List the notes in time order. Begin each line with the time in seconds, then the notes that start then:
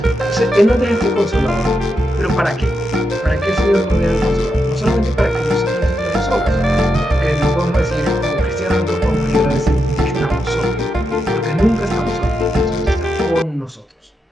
0.04 A#1 A#4, bombo low, high conga, long guiro
0.20 C5, bombo rim
0.37 D4 F4 A#4, bombo rim, high conga, short guiro
0.52 D5, short guiro
0.67 F2 A#4, bombo low, high conga, long guiro
0.83 A#4
1.01 F2 D4 F4 A#4, bombo rim, high conga, short guiro
1.16 A4, short guiro
1.32 F1 G4, bombo low, high conga, long guiro
1.48 F4
1.65 C4 F4 A4, bombo rim, high conga, short guiro
1.80 G4, short guiro
1.97 C2 A4, bombo low, high conga, long guiro
2.28 C2 C4 F4 A4, bombo rim, high conga, low conga, short guiro
2.45 short guiro
2.61 A#1 A#4, bombo low, high conga, long guiro
2.93 D4 F4 A#4, bombo rim, high conga, short guiro
3.10 C5, short guiro
3.25 F2, bombo low, high conga, long guiro
3.42 D5
3.58 F2 D4 F4 A#4, bombo low, bombo rim, high conga, short guiro
3.74 A#4, short guiro
3.90 F1 A4, bombo low, high conga, long guiro
4.22 C4 F4 A4, bombo rim, high conga, short guiro
4.39 short guiro
4.54 C2, bombo low, high conga, long guiro
4.86 C2 C4 F4 C5, bombo rim, high conga, low conga, short guiro
5.03 short guiro
5.18 A#1 A#4, bombo low, cowbell, high conga, long guiro
5.35 bombo rim
5.50 D4 F4 A#4, bombo rim, cowbell, high conga, short guiro
5.66 C5, short guiro
5.82 F2, bombo low, cowbell, high conga, long guiro
5.98 D5
6.14 G1 D4 F4 A#4 F5, bombo rim, cowbell, high conga, low timbale, short guiro
6.30 F5, short guiro
6.46 F1 C5, bombo low, cowbell, high conga, long guiro
6.64 D5
6.77 C4 F4 A4, bombo rim, cowbell, high conga, short guiro
6.94 D#5, low conga, short guiro
7.10 C2 D5, bombo low, cowbell, high conga, long guiro
7.42 C2 C4 F4 A4, bombo rim, cowbell, high conga, low conga, short guiro
7.59 short guiro
7.74 A#1 A#4, bombo low, cowbell, high conga, long guiro
7.91 C5
8.06 D4 F4 A#4, bombo rim, cowbell, high conga, short guiro
8.22 D5, short guiro
8.38 F2 A#4, bombo low, cowbell, high conga, long guiro
8.69 F2 D4 F4 A#4, bombo rim, cowbell, high conga, short guiro
8.87 A4, short guiro
9.02 F1, bombo low, cowbell, high conga, long guiro
9.14 high conga
9.33 C4 F4 A4, bombo rim, cowbell, high conga, short guiro
9.45 low conga
9.50 high timbale, short guiro
9.57 low conga
9.66 C2, bombo low, cowbell, low conga, low timbale, long guiro
9.78 low conga
9.89 low conga
9.97 C2 C4 F4 A4, bombo low, bombo rim, cowbell, low conga, low timbale, short guiro
10.14 G4, low timbale, short guiro
10.21 low conga
10.30 A#1 F4, bombo low, cowbell, high conga, long guiro
10.47 A#4, bombo rim
10.63 D4 F4 A#4, bombo rim, cowbell, high conga, short guiro
10.79 D4 F4 G4 A#4, short guiro
10.95 D2 F4, bombo low, cowbell, high conga, long guiro
11.11 D4 F4 A4
11.26 A#1 D4 F4 G4 A#4, bombo rim, cowbell, high conga, short guiro
11.43 F4, short guiro
11.59 F1 F4, bombo low, cowbell, high conga, long guiro
11.91 C4 F4 A4, bombo rim, cowbell, high conga, short guiro
12.06 C4 F4 A4 F5, short guiro
12.23 A1 D#5, bombo low, cowbell, high conga, long guiro
12.39 C4 F4 A4
12.55 F1 C4 F4 A4 C5, bombo low, bombo rim, cowbell, high conga, low conga, short guiro
12.72 short guiro
12.86 D#2 G4, bombo low, cowbell, high conga, long guiro
13.04 G4
13.19 D#4 G4 A#4, bombo rim, cowbell, high conga, short guiro
13.34 D#4 G4 A#4, short guiro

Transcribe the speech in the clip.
Entonces, Él nos deja este consolador, pero ¿para qué? ¿Para qué el Señor nos deja el consolador? No solamente para que no nos sintamos solos, porque no podemos decir, como cristianos nunca podemos llegar a decir, estamos solos. Porque nunca estamos solos. El Espíritu Santo está con nosotros.